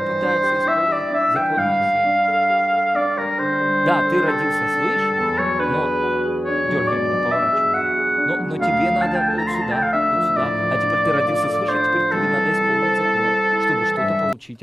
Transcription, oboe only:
0.00 0.70 C5 medium
0.68 0.93 E5 medium
0.92 1.13 D5 medium
1.14 1.38 E5 medium
1.37 1.60 G5 medium
1.59 2.97 F5 medium
2.96 3.19 D5 medium
3.18 3.40 A#4 medium
3.38 4.29 C5 medium
4.28 5.40 A4 medium
5.38 5.61 C#5 medium
5.59 6.28 B4 medium
6.45 6.89 C#5 medium
6.87 7.33 D5 medium
7.32 7.76 E5 medium
7.74 8.35 F#5 medium
8.61 9.03 F5 medium
9.02 9.17 A5 medium
9.16 9.31 G5 medium
9.29 9.40 A5 medium
9.38 9.49 A#5 medium
9.47 9.56 C6 medium
9.55 9.63 A#5 medium
9.61 9.73 A5 medium
9.72 9.84 G5 medium
9.83 9.92 F5 medium
9.93 10.38 E5 medium
10.36 11.70 D5 medium
11.69 12.13 C5 medium
12.11 13.97 A4 medium
13.97 14.33 E5 medium

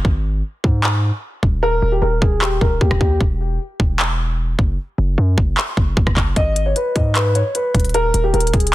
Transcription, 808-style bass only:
0.05 0.43 G#1 loud
0.64 1.11 G#2 loud
1.43 1.81 D#1 loud
1.82 2.01 D#1 loud
2.02 2.21 D#1 loud
2.22 2.60 D#1 loud
2.61 2.80 D#1 loud
2.81 2.90 D#2 loud
2.91 3.00 D#1 loud
3.01 3.20 D#2 loud
3.21 3.58 E1 loud
3.80 4.56 E1 loud
4.59 4.78 F#1 loud
4.98 5.17 F#1 loud
5.18 5.37 F#2 loud
5.38 5.57 F#1 loud
5.77 5.96 F#1 loud
5.97 6.06 F#1 loud
6.07 6.16 F#1 loud
6.17 6.36 F#1 loud
6.36 6.74 G#1 loud
6.96 7.43 G#2 loud
7.75 8.12 D#1 loud
8.14 8.33 D#1 loud
8.34 8.53 D#1 loud
8.54 8.74 D#1 loud

